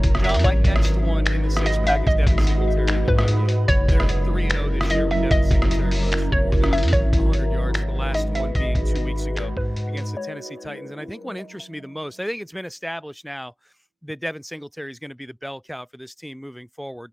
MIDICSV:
0, 0, Header, 1, 5, 480
1, 0, Start_track
1, 0, Key_signature, 5, "minor"
1, 0, Tempo, 405405
1, 526, Time_signature, 4, 2, 24, 8
1, 17250, End_track
2, 0, Start_track
2, 0, Title_t, "Synth pluck"
2, 0, Program_c, 0, 84
2, 0, Note_on_c, 0, 73, 83
2, 257, Note_off_c, 0, 73, 0
2, 283, Note_on_c, 0, 76, 82
2, 512, Note_off_c, 0, 76, 0
2, 524, Note_on_c, 0, 73, 105
2, 1917, Note_off_c, 0, 73, 0
2, 1964, Note_on_c, 0, 75, 90
2, 2192, Note_off_c, 0, 75, 0
2, 2209, Note_on_c, 0, 76, 85
2, 2435, Note_off_c, 0, 76, 0
2, 2453, Note_on_c, 0, 75, 108
2, 3601, Note_off_c, 0, 75, 0
2, 3651, Note_on_c, 0, 71, 91
2, 3876, Note_off_c, 0, 71, 0
2, 4361, Note_on_c, 0, 73, 112
2, 5756, Note_off_c, 0, 73, 0
2, 5808, Note_on_c, 0, 75, 83
2, 6035, Note_off_c, 0, 75, 0
2, 6052, Note_on_c, 0, 76, 88
2, 6277, Note_off_c, 0, 76, 0
2, 6290, Note_on_c, 0, 75, 106
2, 7440, Note_off_c, 0, 75, 0
2, 7486, Note_on_c, 0, 73, 84
2, 7937, Note_off_c, 0, 73, 0
2, 7966, Note_on_c, 0, 76, 81
2, 8194, Note_off_c, 0, 76, 0
2, 8204, Note_on_c, 0, 73, 101
2, 9597, Note_off_c, 0, 73, 0
2, 9646, Note_on_c, 0, 75, 84
2, 9874, Note_off_c, 0, 75, 0
2, 9890, Note_on_c, 0, 76, 81
2, 10116, Note_off_c, 0, 76, 0
2, 10135, Note_on_c, 0, 75, 99
2, 11282, Note_off_c, 0, 75, 0
2, 11333, Note_on_c, 0, 71, 86
2, 11557, Note_off_c, 0, 71, 0
2, 12039, Note_on_c, 0, 73, 98
2, 13435, Note_off_c, 0, 73, 0
2, 13487, Note_on_c, 0, 75, 82
2, 13714, Note_off_c, 0, 75, 0
2, 13732, Note_on_c, 0, 76, 84
2, 13957, Note_off_c, 0, 76, 0
2, 13972, Note_on_c, 0, 75, 107
2, 15121, Note_off_c, 0, 75, 0
2, 15165, Note_on_c, 0, 73, 81
2, 15616, Note_off_c, 0, 73, 0
2, 15644, Note_on_c, 0, 76, 82
2, 15873, Note_off_c, 0, 76, 0
2, 17250, End_track
3, 0, Start_track
3, 0, Title_t, "Ambient pad"
3, 0, Program_c, 1, 92
3, 0, Note_on_c, 1, 54, 84
3, 0, Note_on_c, 1, 61, 78
3, 0, Note_on_c, 1, 64, 76
3, 0, Note_on_c, 1, 70, 92
3, 487, Note_off_c, 1, 70, 0
3, 488, Note_off_c, 1, 54, 0
3, 488, Note_off_c, 1, 61, 0
3, 488, Note_off_c, 1, 64, 0
3, 527, Note_on_c, 1, 56, 88
3, 527, Note_on_c, 1, 63, 79
3, 527, Note_on_c, 1, 66, 78
3, 527, Note_on_c, 1, 71, 95
3, 4328, Note_off_c, 1, 56, 0
3, 4328, Note_off_c, 1, 63, 0
3, 4328, Note_off_c, 1, 66, 0
3, 4328, Note_off_c, 1, 71, 0
3, 4364, Note_on_c, 1, 61, 78
3, 4365, Note_on_c, 1, 54, 84
3, 4365, Note_on_c, 1, 64, 80
3, 4365, Note_on_c, 1, 70, 96
3, 8166, Note_off_c, 1, 61, 0
3, 8167, Note_off_c, 1, 54, 0
3, 8167, Note_off_c, 1, 64, 0
3, 8167, Note_off_c, 1, 70, 0
3, 8205, Note_on_c, 1, 56, 83
3, 8205, Note_on_c, 1, 63, 75
3, 8205, Note_on_c, 1, 71, 92
3, 8206, Note_on_c, 1, 66, 80
3, 12007, Note_off_c, 1, 56, 0
3, 12007, Note_off_c, 1, 63, 0
3, 12007, Note_off_c, 1, 66, 0
3, 12007, Note_off_c, 1, 71, 0
3, 12044, Note_on_c, 1, 61, 77
3, 12045, Note_on_c, 1, 54, 83
3, 12046, Note_on_c, 1, 64, 78
3, 12046, Note_on_c, 1, 70, 94
3, 15846, Note_off_c, 1, 61, 0
3, 15847, Note_off_c, 1, 54, 0
3, 15847, Note_off_c, 1, 64, 0
3, 15847, Note_off_c, 1, 70, 0
3, 17250, End_track
4, 0, Start_track
4, 0, Title_t, "808-style bass"
4, 0, Program_c, 2, 38
4, 46, Note_on_c, 2, 30, 108
4, 405, Note_on_c, 2, 42, 92
4, 423, Note_off_c, 2, 30, 0
4, 519, Note_off_c, 2, 42, 0
4, 525, Note_on_c, 2, 32, 112
4, 756, Note_off_c, 2, 32, 0
4, 762, Note_on_c, 2, 32, 107
4, 2396, Note_off_c, 2, 32, 0
4, 2446, Note_on_c, 2, 32, 107
4, 2676, Note_off_c, 2, 32, 0
4, 2682, Note_on_c, 2, 32, 105
4, 3605, Note_off_c, 2, 32, 0
4, 3646, Note_on_c, 2, 44, 102
4, 4337, Note_off_c, 2, 44, 0
4, 4365, Note_on_c, 2, 30, 111
4, 4596, Note_off_c, 2, 30, 0
4, 4602, Note_on_c, 2, 30, 110
4, 6236, Note_off_c, 2, 30, 0
4, 6285, Note_on_c, 2, 30, 109
4, 6515, Note_off_c, 2, 30, 0
4, 6522, Note_on_c, 2, 30, 113
4, 7445, Note_off_c, 2, 30, 0
4, 7486, Note_on_c, 2, 30, 108
4, 7716, Note_off_c, 2, 30, 0
4, 7727, Note_on_c, 2, 30, 109
4, 8086, Note_on_c, 2, 42, 97
4, 8103, Note_off_c, 2, 30, 0
4, 8199, Note_off_c, 2, 42, 0
4, 8206, Note_on_c, 2, 32, 106
4, 8436, Note_off_c, 2, 32, 0
4, 8443, Note_on_c, 2, 32, 108
4, 10077, Note_off_c, 2, 32, 0
4, 10126, Note_on_c, 2, 32, 109
4, 10356, Note_off_c, 2, 32, 0
4, 10363, Note_on_c, 2, 32, 109
4, 11285, Note_off_c, 2, 32, 0
4, 11326, Note_on_c, 2, 44, 101
4, 12017, Note_off_c, 2, 44, 0
4, 17250, End_track
5, 0, Start_track
5, 0, Title_t, "Drums"
5, 41, Note_on_c, 9, 42, 86
5, 46, Note_on_c, 9, 36, 92
5, 160, Note_off_c, 9, 42, 0
5, 165, Note_off_c, 9, 36, 0
5, 175, Note_on_c, 9, 37, 94
5, 285, Note_on_c, 9, 42, 47
5, 293, Note_off_c, 9, 37, 0
5, 345, Note_off_c, 9, 42, 0
5, 345, Note_on_c, 9, 42, 56
5, 406, Note_off_c, 9, 42, 0
5, 406, Note_on_c, 9, 42, 72
5, 466, Note_off_c, 9, 42, 0
5, 466, Note_on_c, 9, 42, 82
5, 526, Note_off_c, 9, 42, 0
5, 526, Note_on_c, 9, 36, 119
5, 526, Note_on_c, 9, 42, 86
5, 644, Note_off_c, 9, 36, 0
5, 644, Note_off_c, 9, 42, 0
5, 762, Note_on_c, 9, 36, 107
5, 766, Note_on_c, 9, 42, 85
5, 881, Note_off_c, 9, 36, 0
5, 885, Note_off_c, 9, 42, 0
5, 896, Note_on_c, 9, 37, 93
5, 1004, Note_on_c, 9, 42, 80
5, 1015, Note_off_c, 9, 37, 0
5, 1122, Note_off_c, 9, 42, 0
5, 1486, Note_on_c, 9, 42, 82
5, 1497, Note_on_c, 9, 26, 127
5, 1605, Note_off_c, 9, 42, 0
5, 1615, Note_off_c, 9, 26, 0
5, 1852, Note_on_c, 9, 37, 97
5, 1962, Note_on_c, 9, 42, 84
5, 1971, Note_off_c, 9, 37, 0
5, 2081, Note_off_c, 9, 42, 0
5, 2209, Note_on_c, 9, 42, 74
5, 2328, Note_off_c, 9, 42, 0
5, 2446, Note_on_c, 9, 36, 121
5, 2446, Note_on_c, 9, 42, 86
5, 2564, Note_off_c, 9, 36, 0
5, 2564, Note_off_c, 9, 42, 0
5, 2682, Note_on_c, 9, 36, 111
5, 2687, Note_on_c, 9, 42, 85
5, 2801, Note_off_c, 9, 36, 0
5, 2805, Note_off_c, 9, 42, 0
5, 2816, Note_on_c, 9, 37, 94
5, 2923, Note_on_c, 9, 42, 83
5, 2935, Note_off_c, 9, 37, 0
5, 3042, Note_off_c, 9, 42, 0
5, 3405, Note_on_c, 9, 42, 78
5, 3416, Note_on_c, 9, 26, 126
5, 3524, Note_off_c, 9, 42, 0
5, 3534, Note_off_c, 9, 26, 0
5, 3646, Note_on_c, 9, 36, 96
5, 3764, Note_off_c, 9, 36, 0
5, 3772, Note_on_c, 9, 37, 99
5, 3882, Note_on_c, 9, 42, 82
5, 3890, Note_off_c, 9, 37, 0
5, 4000, Note_off_c, 9, 42, 0
5, 4128, Note_on_c, 9, 42, 75
5, 4247, Note_off_c, 9, 42, 0
5, 4365, Note_on_c, 9, 36, 121
5, 4365, Note_on_c, 9, 42, 85
5, 4483, Note_off_c, 9, 42, 0
5, 4484, Note_off_c, 9, 36, 0
5, 4602, Note_on_c, 9, 36, 109
5, 4607, Note_on_c, 9, 42, 79
5, 4720, Note_off_c, 9, 36, 0
5, 4725, Note_off_c, 9, 42, 0
5, 4737, Note_on_c, 9, 37, 93
5, 4844, Note_on_c, 9, 42, 83
5, 4855, Note_off_c, 9, 37, 0
5, 4962, Note_off_c, 9, 42, 0
5, 5325, Note_on_c, 9, 42, 78
5, 5335, Note_on_c, 9, 26, 126
5, 5443, Note_off_c, 9, 42, 0
5, 5454, Note_off_c, 9, 26, 0
5, 5692, Note_on_c, 9, 37, 97
5, 5801, Note_on_c, 9, 42, 85
5, 5810, Note_off_c, 9, 37, 0
5, 5920, Note_off_c, 9, 42, 0
5, 6048, Note_on_c, 9, 42, 73
5, 6167, Note_off_c, 9, 42, 0
5, 6285, Note_on_c, 9, 36, 121
5, 6285, Note_on_c, 9, 42, 86
5, 6403, Note_off_c, 9, 42, 0
5, 6404, Note_off_c, 9, 36, 0
5, 6522, Note_on_c, 9, 36, 105
5, 6526, Note_on_c, 9, 42, 83
5, 6640, Note_off_c, 9, 36, 0
5, 6644, Note_off_c, 9, 42, 0
5, 6655, Note_on_c, 9, 37, 93
5, 6762, Note_on_c, 9, 42, 83
5, 6774, Note_off_c, 9, 37, 0
5, 6881, Note_off_c, 9, 42, 0
5, 7003, Note_on_c, 9, 46, 64
5, 7122, Note_off_c, 9, 46, 0
5, 7245, Note_on_c, 9, 42, 80
5, 7255, Note_on_c, 9, 26, 123
5, 7363, Note_off_c, 9, 42, 0
5, 7374, Note_off_c, 9, 26, 0
5, 7486, Note_on_c, 9, 36, 87
5, 7604, Note_off_c, 9, 36, 0
5, 7722, Note_on_c, 9, 42, 81
5, 7727, Note_on_c, 9, 36, 88
5, 7841, Note_off_c, 9, 42, 0
5, 7845, Note_off_c, 9, 36, 0
5, 7857, Note_on_c, 9, 37, 90
5, 7966, Note_on_c, 9, 42, 48
5, 7976, Note_off_c, 9, 37, 0
5, 8027, Note_off_c, 9, 42, 0
5, 8027, Note_on_c, 9, 42, 60
5, 8086, Note_off_c, 9, 42, 0
5, 8086, Note_on_c, 9, 42, 70
5, 8147, Note_off_c, 9, 42, 0
5, 8147, Note_on_c, 9, 42, 83
5, 8206, Note_on_c, 9, 36, 114
5, 8207, Note_off_c, 9, 42, 0
5, 8207, Note_on_c, 9, 42, 80
5, 8325, Note_off_c, 9, 36, 0
5, 8325, Note_off_c, 9, 42, 0
5, 8443, Note_on_c, 9, 36, 103
5, 8447, Note_on_c, 9, 42, 80
5, 8561, Note_off_c, 9, 36, 0
5, 8566, Note_off_c, 9, 42, 0
5, 8684, Note_on_c, 9, 42, 77
5, 8803, Note_off_c, 9, 42, 0
5, 9166, Note_on_c, 9, 42, 77
5, 9177, Note_on_c, 9, 26, 115
5, 9285, Note_off_c, 9, 42, 0
5, 9295, Note_off_c, 9, 26, 0
5, 9642, Note_on_c, 9, 42, 83
5, 9761, Note_off_c, 9, 42, 0
5, 9890, Note_on_c, 9, 42, 72
5, 10008, Note_off_c, 9, 42, 0
5, 10126, Note_on_c, 9, 36, 112
5, 10126, Note_on_c, 9, 42, 80
5, 10245, Note_off_c, 9, 36, 0
5, 10245, Note_off_c, 9, 42, 0
5, 10362, Note_on_c, 9, 36, 104
5, 10368, Note_on_c, 9, 42, 75
5, 10481, Note_off_c, 9, 36, 0
5, 10486, Note_off_c, 9, 42, 0
5, 10604, Note_on_c, 9, 42, 78
5, 10722, Note_off_c, 9, 42, 0
5, 11086, Note_on_c, 9, 42, 77
5, 11096, Note_on_c, 9, 26, 116
5, 11205, Note_off_c, 9, 42, 0
5, 11215, Note_off_c, 9, 26, 0
5, 11326, Note_on_c, 9, 36, 83
5, 11444, Note_off_c, 9, 36, 0
5, 11562, Note_on_c, 9, 42, 81
5, 11680, Note_off_c, 9, 42, 0
5, 11809, Note_on_c, 9, 42, 75
5, 11927, Note_off_c, 9, 42, 0
5, 17250, End_track
0, 0, End_of_file